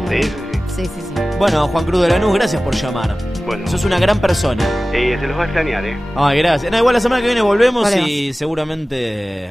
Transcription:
Already playing: G2 G3 A#3 D4 F4 G4 D5
0.07 G1, closed hi-hat, shaker
0.22 snare, closed hi-hat, tambourine, shaker
0.38 closed hi-hat, shaker
0.54 G1, kick, closed hi-hat, shaker
0.69 closed hi-hat, shaker
0.85 closed hi-hat, shaker
1.00 closed hi-hat, shaker
1.16 G1 A#3 F4 G4 D5, closed hi-hat, shaker
1.32 closed hi-hat, shaker
1.47 A#1, snare, closed hi-hat, tambourine, shaker
1.63 closed hi-hat, shaker
1.79 E1, closed hi-hat, shaker
1.95 closed hi-hat, shaker
2.09 F1 D#3 A3 C4 F4 G#4 D#5, kick, closed hi-hat, shaker
2.17 A4
2.26 closed hi-hat, shaker
2.41 closed hi-hat, shaker
2.57 F1, closed hi-hat, shaker
2.73 snare, closed hi-hat, tambourine, shaker
2.88 closed hi-hat, shaker
3.03 F1, kick, closed hi-hat, shaker
3.19 closed hi-hat, shaker
3.35 closed hi-hat, high tom, shaker
3.51 closed hi-hat, high tom, shaker
3.66 F1, closed hi-hat, mid tom, shaker
3.82 A3 F4 C5, closed hi-hat, mid tom, shaker
3.98 A1, closed hi-hat, mid tom, shaker
4.13 closed hi-hat, mid tom, shaker
4.29 F#1 A3 F4 C5, floor tom, open hi-hat, shaker
4.44 closed hi-hat, floor tom, shaker
4.58 G1 G2 D3 G3 A#3 F4 G4 A#4, kick, snare, crash, shaker
4.63 D5

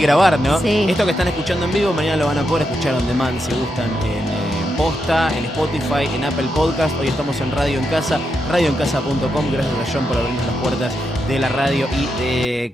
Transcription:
Already playing: E2 B2 E3 G#3 B3 E4
0.19 G#1, ride
0.45 kick, snare, ride
0.69 E3 G#3 B3 E4, ride
0.94 E2 B2 E3 G#3 B3 E4, snare, ride
1.20 E1 E2 B2 E3 G#3 B3 E4, kick, ride
1.47 E1, ride
1.72 C#2 E3 G#3 B3 E4, snare, ride
1.98 G#1, ride
2.23 ride
2.48 E3 G#3 B3 E4, ride
2.73 E2 B2 E3 G#3 B3 E4, ride
2.99 E1 E2 B2 E3 G#3 B3 E4, kick, ride
3.25 E1, ride
3.49 C#2 E3 G#3 B3 E4, snare, ride
3.76 G#1, ride
4.01 kick, ride
4.26 E3 G#3 B3 E4, ride
4.51 E2 B2 E3 G#3 B3 E4, ride
4.76 E1 E2 B2 E3 G#3 B3 E4, kick, crash
5.03 E1, ride
5.28 C#2 E3 G#3 B3 E4, snare, ride
5.55 G#1, snare, ride
5.81 snare, ride
6.04 E3 G#3 B3 E4, snare, ride
6.28 E2 B2 E3 G#3 B3 E4, ride
6.54 E1 E2 B2 E3 G#3 B3 E4, kick, ride
6.81 E1, ride
7.05 C#2 E3 G#3 B3 E4, snare, ride
7.32 G#1, ride
7.58 kick, snare, ride
7.82 E3 G#3 B3 E4, ride
8.08 E2 B2 E3 G#3 B3 E4, snare, ride
8.34 E1 E2 B2 E3 G#3 B3 E4, kick, ride
8.59 E1, snare, ride
8.84 C#2 E3 G#3 B3 E4, snare, ride
9.11 G#1, ride
9.37 snare, ride
9.62 E3 G#3 B3 E4, ride
9.86 E2 B2 E3 G#3 B3 E4, ride
10.12 E1 E2 B2 E3 G#3 B3 E4, kick, ride
10.39 E1, snare, ride
10.63 C#2 E3 G#3 B3 E4, snare, ride
10.90 G#1, snare, ride
11.15 kick, snare, ride
11.40 E3 G#3 B3 E4, snare, ride
11.64 E2 B2 E3 G#3 B3 E4, ride
11.90 E1 E2 B2 E3 G#3 B3 E4, kick, crash
12.18 E1, ride
12.40 E3 G#3 B3

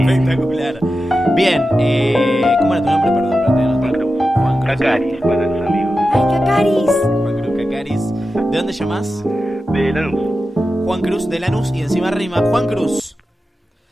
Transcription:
Already playing: C2 C3
0.37 A#3 C4 D#4
0.82 F2
1.11 F#5
1.25 F3 A3 C#4 D#4 F5
1.55 E5
1.71 A#1 A#2 D#5
2.00 G#4
2.15 G#3 A#3 C4 C#4 C5
2.43 F5
2.58 G2 E5
2.87 G5
3.02 G3 B3 F4 F5
3.32 E5
3.45 C2 C3 D5
3.49 D#5
3.90 A#3 C4 D#4
4.20 G5
4.35 C2
4.79 A#3 C4 C#4 E4
5.22 F2 F3 G4 G#4 D#5
5.66 F3 G3 G#3 D#4 G5
5.97 G#5
6.13 C2 C3 C5 D#5 G5
6.42 F5
6.56 F3 G3 G#3 D#4 D#5
6.76 C5
6.88 F4 G#4 C#5
7.02 A#1
7.46 G#3 A#3 C#4
7.90 A1
8.34 A3 B3 C#4 G4
8.80 G#2
9.24 G#3 A#3 C4 G4
9.67 D#2 G3
10.12 G#3 A#3 C4 G4
10.56 F2 A3
11.01 F#3 A3 D#4 F4
11.47 C2
11.89 F#3 A3 D#4 F4
12.35 A#1 G#4 C5 D#5
12.79 G#3 A#3 C4 C#4 D#4

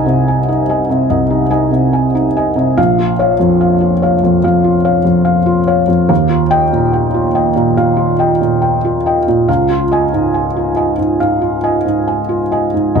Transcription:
Already playing: C2 D#4 D#5 G#5
0.06 C3
0.28 G#5
0.48 D#4
0.69 D#5 G#5
0.89 C3
1.10 C2 D#5
1.30 D#4
1.50 D#4 D#5 G#5
1.71 C3
1.93 G#5
2.15 D#4
2.36 D#5 G#5
2.56 C3
2.77 A#1 F5
2.98 F4
3.19 C#5 F5
3.40 F2
3.61 F5
3.81 F4
4.02 C#5 F5
4.24 F2
4.44 F2 F5
4.64 F4
4.85 C#5 F5
5.05 F2
5.25 F5
5.46 F4
5.67 C#5 F5
5.88 F2
6.09 D#2 F5
6.29 F4
6.51 D#5 G5
6.72 A#2
6.93 G5
7.14 F4
7.35 D#5 G5
7.56 A#2
7.77 A#2 F5
7.97 F4
8.19 D#5 G5
8.41 A#2
8.62 G5
8.85 F4
9.06 D#5 G5
9.28 A#2
9.48 C#2 F5
9.70 F4
9.91 D#5 G#5
10.13 G#2
10.34 G#5
10.57 F4
10.76 D#5 G#5
10.98 G#2
11.20 G#2 F5
11.42 F4
11.64 D#5 G#5
11.86 G#2
12.08 G#5
12.29 F4
12.52 D#5 G#5
12.74 G#2
12.95 C2 D#5

